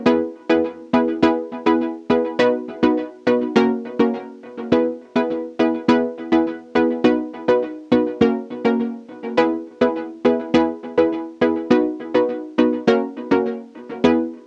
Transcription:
0.06 0.21 B3 medium
0.06 0.21 E4 medium
0.06 0.21 G#4 medium
0.06 0.21 B4 loud
0.49 0.64 B3 medium
0.49 0.65 E4 medium
0.49 0.65 G#4 medium
0.49 0.65 B4 medium
0.93 1.08 B3 medium
0.93 1.08 E4 medium
0.93 1.08 G#4 medium
0.93 1.09 B4 medium
1.23 1.37 B3 medium
1.23 1.37 E4 medium
1.23 1.38 G#4 medium
1.23 1.38 B4 loud
1.66 1.81 B3 medium
1.66 1.81 E4 medium
1.66 1.81 G#4 medium
1.66 1.81 B4 medium
2.10 2.25 B3 medium
2.10 2.25 E4 medium
2.10 2.25 G#4 medium
2.10 2.25 B4 medium
2.39 2.54 B3 medium
2.39 2.54 D#4 medium
2.39 2.54 F#4 medium
2.39 2.54 B4 loud
2.83 2.98 B3 medium
2.83 2.98 D#4 medium
2.83 2.98 F#4 medium
2.83 2.98 B4 medium
3.27 3.41 B3 medium
3.27 3.41 D#4 medium
3.27 3.42 F#4 medium
3.27 3.42 B4 medium
3.56 3.70 A#3 loud
3.56 3.70 C#4 medium
3.56 3.71 F#4 medium
3.56 3.71 A#4 loud
3.99 4.14 A#3 medium
3.99 4.14 C#4 medium
3.99 4.14 F#4 medium
3.99 4.14 A#4 medium
4.72 4.87 B3 medium
4.72 4.87 E4 medium
4.72 4.87 G#4 medium
4.72 4.87 B4 loud
5.16 5.31 B3 medium
5.16 5.31 E4 medium
5.16 5.31 G#4 medium
5.16 5.31 B4 medium
5.59 5.74 B3 medium
5.59 5.74 E4 medium
5.59 5.75 G#4 medium
5.59 5.75 B4 medium
5.88 6.03 B3 medium
5.88 6.03 E4 medium
5.88 6.04 G#4 medium
5.88 6.04 B4 loud
6.32 6.47 B3 medium
6.32 6.47 E4 medium
6.32 6.47 G#4 medium
6.32 6.47 B4 medium
6.75 6.90 B3 medium
6.75 6.91 E4 medium
6.75 6.91 G#4 medium
6.75 6.91 B4 medium
7.04 7.19 B3 medium
7.04 7.20 D#4 medium
7.04 7.20 F#4 medium
7.04 7.20 B4 loud
7.48 7.63 B3 medium
7.48 7.63 D#4 medium
7.48 7.64 F#4 medium
7.48 7.64 B4 medium
7.92 8.07 B3 medium
7.92 8.07 D#4 medium
7.92 8.07 F#4 medium
7.92 8.07 B4 medium
8.21 8.36 A#3 medium
8.21 8.36 C#4 medium
8.21 8.36 F#4 medium
8.21 8.36 A#4 loud
8.65 8.80 A#3 medium
8.65 8.80 C#4 medium
8.65 8.80 F#4 medium
8.65 8.80 A#4 medium
9.37 9.53 B3 medium
9.37 9.53 E4 medium
9.37 9.53 G#4 medium
9.37 9.53 B4 loud
9.81 9.96 B3 medium
9.81 9.96 E4 medium
9.81 9.96 G#4 medium
9.81 9.97 B4 medium
10.25 10.40 B3 medium
10.25 10.40 E4 medium
10.25 10.40 G#4 medium
10.25 10.40 B4 medium
10.54 10.69 B3 medium
10.54 10.69 E4 medium
10.54 10.69 G#4 medium
10.54 10.69 B4 loud
10.98 11.13 B3 medium
10.98 11.13 E4 medium
10.98 11.13 G#4 medium
10.98 11.13 B4 medium
11.41 11.57 B3 medium
11.41 11.57 E4 medium
11.41 11.57 G#4 medium
11.41 11.57 B4 medium
11.71 11.86 B3 medium
11.71 11.86 D#4 medium
11.71 11.86 F#4 medium
11.71 11.86 B4 loud
12.14 12.29 B3 medium
12.14 12.30 D#4 medium
12.14 12.30 F#4 medium
12.14 12.30 B4 medium
12.58 12.73 B3 medium
12.58 12.73 D#4 medium
12.58 12.73 F#4 medium
12.58 12.73 B4 medium
12.87 13.02 A#3 loud
12.87 13.02 C#4 medium
12.87 13.03 F#4 medium
12.87 13.03 A#4 loud
13.31 13.46 A#3 medium
13.31 13.46 C#4 medium
13.31 13.46 F#4 medium
13.31 13.46 A#4 medium
14.04 14.19 B3 medium
14.04 14.19 E4 medium
14.04 14.19 G#4 medium
14.04 14.19 B4 loud

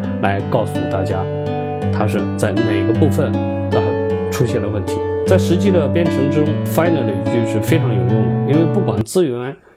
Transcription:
0.00 1.79 G2 medium
0.00 1.10 B3 medium
0.39 1.09 D3 medium
0.75 1.32 D4 medium
1.10 1.82 D3 medium
1.46 1.83 B3 medium
1.82 2.92 G2 medium
2.18 2.55 D4 medium
2.56 2.91 D4 medium
2.56 2.91 E4 medium
2.95 4.07 G2 medium
3.33 3.71 C#4 medium
3.72 4.06 C#4 medium
3.72 4.06 A4 medium
4.10 5.23 F#2 medium
4.49 4.86 D4 medium
4.87 5.22 D4 medium
4.87 5.23 A4 medium
5.26 6.42 G2 medium
5.66 6.04 D4 medium
6.05 6.42 D4 medium
6.05 6.42 E4 medium
6.46 7.63 A2 medium
6.85 7.25 C#4 medium
7.26 7.63 C#4 medium
7.26 7.63 E4 medium
7.67 8.93 B2 medium
8.09 8.52 A3 medium
8.53 8.93 A3 medium
8.53 8.93 D4 medium
8.97 9.01 A2 medium

